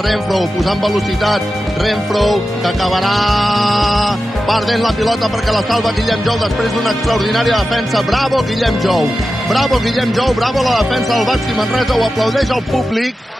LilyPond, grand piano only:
\new Staff \with { instrumentName = "Grand piano" } { \time 4/4 \key bes \dorian \tempo 4 = 112 << { r2 r8 c''8 ees''8 f''8 | r1 | r1 | r1 |
r1 | r1 | } \\ { <aes aes' c'' ees''>2~ <aes aes' c'' ees''>8 <aes aes' ees''>4. | <bes aes' bes' des''>1 | <aes aes' c'' ees''>1 | <c bes ees' c''>2.~ <c bes ees' c''>8 <c bes ees' c''>8 |
<bes, aes des' bes' c''>1 | <ees' g' des''>2.~ <ees' g' des''>8 <ees' g' des''>8 | } >> }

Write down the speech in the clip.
Renfro, posant velocitat. Renfro, que acabarà perdent la pilota perquè la salva Guillem Jou després d'una extraordinària defensa. Bravo, Guillem Jou. Bravo, Guillem Jou. Bravo la defensa del Baxi Manresa. Ho aplaudeix el públic.